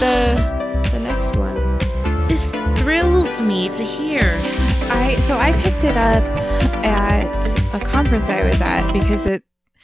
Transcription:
Already playing: B2 D3 G3 D4 G4 C5
0.12 G1 D5
0.25 C#2
0.36 C2 C3 E3 G3 C4 E4 G4 E5, kick
0.60 D5
0.73 C2
0.85 kick, snare, clap
1.08 G1 G3 C4 E4 G4 C5
1.34 kick
1.56 C2 B4
1.80 C5, kick, snare, clap
1.93 C2
2.04 D2 A2 D3 F3 A3 D4 F4 A4
2.17 D#2
2.29 D2, kick
2.53 A3 D4 F4 B4
2.65 D2
2.76 A4, kick, snare, clap
3.00 D2 A3 D4 F4 G4 C5
3.24 B2 G3 B3 D4 G4 B4
4.20 C2 E3 G3 C4 D4 E4 G4 C5 G5, kick, closed hi-hat, crash, downlifter, shaker
4.33 muted clean electric guitar stroke, shaker
4.44 C4 D4, open hi-hat, shaker
4.57 C2, shaker
4.69 kick, snare, clap, closed hi-hat, shaker
4.81 E3 G3 C4 D4 E4 A4, shaker
4.92 G1 E3 G3 C4 E4 G4, muted clean electric guitar stroke, open hi-hat, shaker
5.05 E4, shaker
5.17 kick, closed hi-hat, shaker
5.29 C4, shaker
5.41 C2, muted clean electric guitar stroke, open hi-hat, shaker
5.53 A3, shaker
5.64 D4, muted clean electric guitar stroke, kick, snare, clap, closed hi-hat, shaker
5.77 C2, shaker
5.88 G1 D3 G3 B3 D4 E4 G4 B4 D5 B5, open hi-hat, shaker
6.01 G#1 D4, shaker
6.12 G1 B3 D4, kick, closed hi-hat, shaker
6.25 muted clean electric guitar stroke, shaker
6.36 D4, open hi-hat, shaker
6.49 G1, shaker
6.60 F4, kick, snare, clap, closed hi-hat, shaker
6.73 D3 G3 B3 D4 G4, shaker
6.84 G1 D3 G3 B3 D4 E4 G4, muted clean electric guitar stroke, open hi-hat, shaker
6.97 E4, shaker
7.08 D4, kick, closed hi-hat, shaker
7.21 D4, shaker
7.33 G1, muted clean electric guitar stroke, open hi-hat, shaker
7.45 A3, shaker
7.57 G2, muted clean electric guitar stroke, kick, snare, clap, closed hi-hat, shaker
7.69 shaker
7.81 G1 B3, open hi-hat, shaker
7.93 C#2 D3 G3 B3 D4 G4, shaker
8.05 C2 E3 G3 C4 E4 G4 C5 E5 C6, kick, closed hi-hat, shaker
8.17 muted clean electric guitar stroke, shaker
8.29 D4, open hi-hat, shaker
8.41 C2, shaker
8.52 E4, kick, snare, clap, closed hi-hat, shaker
8.65 E3 G3 C4 D4 E4 G4, shaker
8.77 G1 E3 G3 C4 E4 G4, muted clean electric guitar stroke, open hi-hat, shaker
8.89 E4, shaker
9.00 E4, kick, closed hi-hat, shaker
9.13 C4, shaker

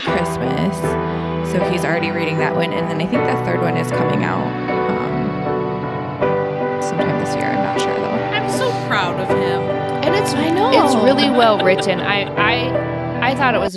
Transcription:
0.06 E2 E3 G3 B3 E4 G4 B4
0.43 B3 E4 G4 B4
0.82 E2 B3 E4 G4 A4
1.59 B3 E4 G4 D5
1.99 G2
2.37 B3 E4 G4 B4
2.76 A1
3.14 B1 B2 D3 F#3 A3 B3 D4 F#4 A4
3.53 B3 D4 F#4 A4
3.91 B1 B3 D4 F#4 B4
4.68 B3 D4 F#4 A4
4.76 B4
5.06 D2
5.44 B3 D4 F#4 A4
5.83 F#1
6.21 G1 G2 B2 G3 B3 D4 G4 B4
6.59 B3 D4 G4 B4
6.98 G1 B3 D4 G4 D5
7.74 B3 D4 G4 B4
8.14 B1
8.52 B3 D4 G4 D5
8.91 F#1
9.29 G1 G2 B3 D4 G4 B4 G5
9.67 B3 D4 G4 D5
10.06 G1 B3 D4 G4 B4
10.82 B3 D4 G4 B4
11.22 B1
11.59 B3 D4 G4 A4
11.98 F#1
12.36 E1 E2 B2 E3 G3 B3 E4 G4 B4
12.75 D4 D5
13.15 B3
13.51 E1 E4 E5

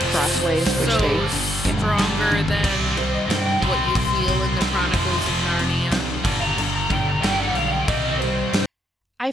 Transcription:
Already playing: C5
0.00 F1 F2 C3 F3, crash
0.33 F2 C3 F3, crash
0.65 C2 F2 C3 F3, snare, crash
0.98 G1 G2 D3 G3, kick, crash
1.32 G1 G2 D3 G3, crash
1.64 G1 G2 D3 G3, kick, crash
1.97 G1 G2 D3 G3, snare, crash
2.30 G1 G2 D3 G3, high tom
2.48 floor tom
2.64 C2 C3 G3 C4, kick, crash
2.97 C3 G3 C4 C5, crash
3.14 D#5
3.28 G2 C3 G3 C4 G5, snare, crash
3.62 C2 C3 G3 C4 C6, kick, crash
3.94 C2 C3 G3 C4 C6, kick, crash
4.27 C2 C3 G3 C4, kick, crash
4.61 C2 C3 G3 C4, snare, crash
4.93 F1 F2 C3 F3, kick, crash
5.12 snare
5.25 F1 F2 C3 F3, crash
5.59 F2 C3 F3, crash
5.91 C2 F2 C3 F3, snare, crash
6.24 G1 G2 D3 G3, kick, crash
6.41 A#5
6.57 G1 G2 D3 G3, crash
6.76 A#5
6.90 G1 G2 D3 G3 G5, kick, crash
7.07 A#5
7.22 G1 G2 D3 G3 G5, snare, crash
7.39 F#5
7.54 B1 G2 D3 G3 F5, crash
7.71 G5
7.87 C2 C3 G3 C4 D#5, kick, crash
8.19 C3 G3 C4 C5, crash
8.53 G2 C3 G3 C4, snare, crash

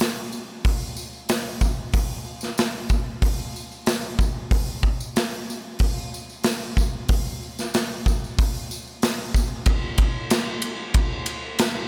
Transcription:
0.00 snare, open hi-hat
0.32 tambourine
0.64 kick, open hi-hat, tambourine
0.81 tambourine
0.97 tambourine
1.13 tambourine
1.29 snare, open hi-hat, tambourine
1.61 kick, tambourine
1.92 kick, open hi-hat, tambourine
2.24 tambourine
2.41 snare, tambourine
2.58 snare, open hi-hat, tambourine
2.89 kick, tambourine
3.22 kick, open hi-hat, tambourine
3.39 tambourine
3.56 tambourine
3.72 tambourine
3.86 snare, open hi-hat, tambourine
4.19 kick, tambourine
4.51 kick, open hi-hat, tambourine
4.83 kick, tambourine
5.00 tambourine
5.16 snare, open hi-hat, tambourine
5.50 tambourine
5.79 kick, open hi-hat, tambourine
5.98 tambourine
6.14 tambourine
6.30 tambourine
6.44 snare, open hi-hat, tambourine
6.77 kick, tambourine
7.09 kick, open hi-hat
7.27 tambourine
7.42 tambourine
7.59 snare, tambourine
7.74 snare, open hi-hat, tambourine
7.91 tambourine
8.06 kick, tambourine
8.24 tambourine
8.39 kick, open hi-hat, tambourine
8.55 tambourine
8.71 tambourine
8.87 tambourine
9.02 snare, open hi-hat, tambourine
9.21 tambourine
9.34 kick, tambourine
9.66 kick, ride
9.98 kick, ride
10.30 snare, ride, tambourine
10.62 ride
10.94 kick, ride
11.26 ride
11.59 snare, ride, tambourine

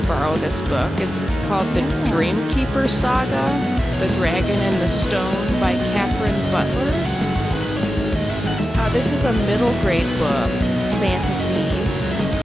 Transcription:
0.03 F#1 F#2 C#3 F#3, kick, open hi-hat
0.20 F#1, open hi-hat
0.34 F#1 F#2 C#3 F#3, snare, open hi-hat
0.50 F#1 F#2 C#3 F#3, kick, open hi-hat
0.66 F#1 F#2 C#3 F#3, kick, open hi-hat
0.81 D#2, kick, open hi-hat
0.97 F#1 F#2 C#3 F#3, snare, open hi-hat
1.12 F#2 C#3 F#3, open hi-hat
1.28 D#2 D#3 A#3 D#4, kick, open hi-hat
1.44 D#2, open hi-hat
1.59 D#2 D#3 A#3 D#4, snare, open hi-hat
1.75 D#2 D#3 A#3 D#4, kick, open hi-hat
1.90 D#2 D#3 A#3 D#4, kick, open hi-hat
2.05 C#3, kick, open hi-hat
2.21 D#2 D#3 A#3 D#4, snare, open hi-hat
2.37 D#3 A#3 D#4, open hi-hat
2.52 C#2 C#3 G#3 C#4, kick, open hi-hat
2.68 C#2, open hi-hat
2.84 C#2 C#3 G#3 C#4, snare, open hi-hat
2.99 C#2 C#3 G#3 C#4, kick, open hi-hat
3.14 B1 B2 F#3 B3, kick, snare
3.30 A2, snare
3.46 B1 B2 F#3 B3 F#5, snare
3.61 F#2 B2 F#3 B3, snare
3.77 E1 E2 B2 E3 E5, kick, crash
3.92 E1 C#5, crash
4.07 E1, snare, crash
4.24 B1 E2 B2 E3 B4, kick, crash
4.39 E1, kick, crash
4.44 D#5
4.55 B1 E2 B2 E3, crash
4.59 E5
4.70 E1 E2 B2 E3, snare, crash
4.86 C#2 D#5, kick, crash
5.01 B1 B2 F#3 B3, kick, crash
5.06 B4
5.17 B1, crash
5.30 B1 C#5, snare, crash
5.47 B1 F#3 B3, kick, crash
5.52 B2 D#5
5.63 F#2, kick, crash
5.79 B1 B2 F#3 B3, crash
5.95 B1 B2 F#3 B3, snare, crash
5.99 F#5
6.10 F#1 F#2 C#3 F#3, kick, crash
6.27 F#1 E5, kick, crash
6.42 F#1 D#5, crash
6.57 F#1 F#2 C#3, snare, crash
6.61 F#3
6.73 C#2 C#5, kick, crash
6.88 F#1 F#2 C#3 F#3, kick, crash
6.93 E5
7.02 C#2 C#3 F#3, crash
7.06 F#2 F#5
7.18 F#1, snare, crash
7.35 G#1 G#2 D#3 G#3 F#5, kick, crash
7.51 G#1 B4, kick, crash
7.65 G#1, crash
7.77 G#1 C#5
7.82 G#2 D#3 G#3, snare, crash
7.97 G#1, kick, crash
8.12 D#2 G#2 D#3 G#3 D#5, kick, crash
8.28 G#1 G#2 D#3 G#3 E5, crash
8.44 G#1 F#5, snare
8.58 D#2 E5, snare
8.74 E1 E2 B2 G#3 B3, kick, crash
8.78 E3 E4
8.90 E1, crash
8.94 C#5
9.05 E1, snare, crash
9.20 B1 B2 E3, kick, crash
9.25 E2 B4
9.36 E1 D#5, kick, crash
9.51 B1 B2 E3 E5, crash
9.56 E2
9.67 E1 E2 B2, snare, crash
9.71 E3
9.83 C#2, kick, crash
9.98 B1 B2 F#3 B3 D#4 B4, kick, crash
10.13 B1, crash
10.23 C#5
10.29 B1, snare, crash
10.45 B1 F#3 B3, kick, crash
10.49 B2
10.60 F#2 D#5, kick, crash
10.76 B1 B2 F#3 B3, crash
10.92 B1 B2 F#3 G#5, snare, crash
10.96 B3
11.08 F#1 F#2 C#3 F#3 A#3 C#4, kick, crash
11.23 F#1 F#5, kick, crash
11.38 F#1 D#5, crash
11.53 F#1 F#2 C#3, snare, crash
11.58 F#3
11.70 C#2 C#5, kick, crash
11.85 F#1 F#2 C#3 F#3, kick, crash
12.01 C#2 F#2 C#3 F#3, crash
12.12 E5
12.17 F#1 D#5, snare, crash
12.30 G#1 G#2 D#3 G#3, kick, crash
12.35 B3 D#4

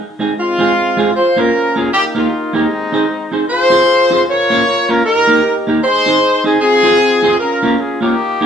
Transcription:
0.19 G#3 C4 D#4 G#4
0.38 G#3 C4 F4
0.58 G#3 C4 F4 G#4
0.97 G#3 C4 F4 G#4
1.16 F4 C5
1.36 A#3 C#4 F4 A#4
1.76 A#3 C#4 F4 G#4 A#4
1.93 A#3 D#4 G4
2.15 A#3 D#4 F4 G4 A#4
2.53 G#3 A#3 C4 D#4 G4 A#4
2.92 C4 D#4 G#4 C5
3.32 C4 D#4 G#4 C5
3.50 F4 G#4 C5
3.70 C4 F4 G#4 C5
4.10 C4 F4 G#4 C5
4.29 F4 A#4 C#5
4.50 A#3 C#4 F4 A#4
4.89 A#3 C#4 F4 A#4
5.06 D#4 G4 A#4
5.27 A#3 D#4 G4 A#4
5.67 A#3 D#4 G4 A#4
5.84 D#4 G#4 C5
6.06 C4 D#4 G#4 C5
6.44 C4 D#4 G#4 C5
6.61 C4 F4 G#4
6.83 C4 F4 G#4 C5
7.23 C4 F4 G#4 C5
7.40 C#4 F4 A#4
7.63 A#3 C#4 F4 A#4
7.79 G#4
8.01 A#3 C#4 D#4 F4 G4 A#4
8.41 A#3 D#4 G4 A#4

